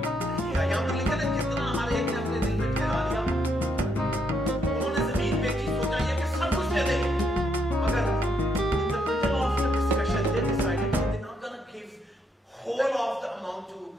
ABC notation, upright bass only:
X:1
M:4/4
L:1/8
Q:1/4=176
K:Ab
V:1 name="Upright bass" clef=bass
B,,,3 F,,3 =A,,,2- | =A,,,3 =E,,3 _A,,,2- | A,,,3 E,,3 A,,,2- | A,,,3 E,,2 B,,, A,,,2- |
A,,,3 E,,3 D,,2- | D,,3 D,,3 A,,,2- | A,,,3 E,,3 D,,2- | D,,3 A,,,3 A,,,2 |
A,,, z6 z |]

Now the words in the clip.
نہیں دیا۔ یہاں پر لکھا نا، جتنا ہر ایک نے اپنے دل میں ٹھہرا لیا، وہ اتنا دیا انہوں نے زمین بیچی، سوچا یہ کہ سب کچھ دے دیں گے، مگر in the middle of the discussion, they decided that they're not going to give whole of the amount to,